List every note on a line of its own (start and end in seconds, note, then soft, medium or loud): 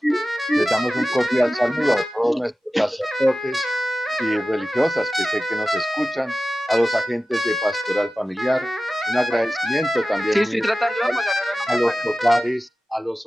0.12 0.26 A4 medium
0.24 0.38 A#4 medium
0.38 0.53 C#5 loud
0.51 0.65 D5 medium
0.66 0.80 E5 loud
0.78 0.92 D#5 medium
0.90 1.05 B4 medium
1.04 1.18 C#5 loud
1.19 1.30 A#4 medium
1.28 1.42 B4 medium
1.43 1.55 D#4 medium
1.54 1.69 F#4 medium
1.71 1.81 A#4 medium
1.80 1.95 B4 loud
1.96 2.02 G#4 medium
3.03 3.13 D#5 medium
3.12 3.26 B4 medium
3.27 3.51 G#4 medium
3.52 3.66 C#5 loud
3.64 4.08 B4 medium
4.07 4.21 D#5 loud
4.20 4.37 B4 medium
4.35 4.63 G#4 medium
4.61 4.75 C#5 loud
4.73 5.12 B4 medium
5.13 5.26 F#5 loud
5.25 5.38 D#5 medium
5.40 5.62 B4 medium
5.66 5.78 E5 loud
5.76 6.17 D#5 medium
6.27 6.65 C#5 medium
6.69 6.77 B4 loud
6.82 7.04 B4 medium
7.33 7.71 C#5 loud
7.73 7.82 B4 medium
7.84 8.07 B4 medium
8.37 8.55 G#4 medium
8.53 8.64 F4 medium
8.63 8.79 F#4 medium
8.78 8.91 A#4 medium
8.90 9.04 D#5 medium
9.02 9.15 F#5 medium
9.14 9.29 G#5 loud
9.31 9.43 B4 medium
9.41 9.57 D5 medium
9.56 9.68 F#5 loud
9.66 9.82 G#5 loud
9.83 9.98 E5 loud
9.96 10.04 B4 medium
10.03 10.14 G#4 medium
10.12 10.21 A#4 medium
10.20 10.34 G#4 medium
10.35 10.41 E4 medium
10.61 10.73 A#4 loud
10.72 10.90 G#4 medium
10.88 11.02 B4 loud
11.00 11.12 D5 medium
11.10 11.21 F#5 loud
11.19 11.28 G#5 loud
11.27 11.40 G5 loud
11.41 11.54 A#4 medium
11.53 11.66 C#5 loud
11.67 11.80 E5 loud
11.78 12.18 D#5 medium
12.19 12.28 B4 medium
12.30 12.39 A#4 medium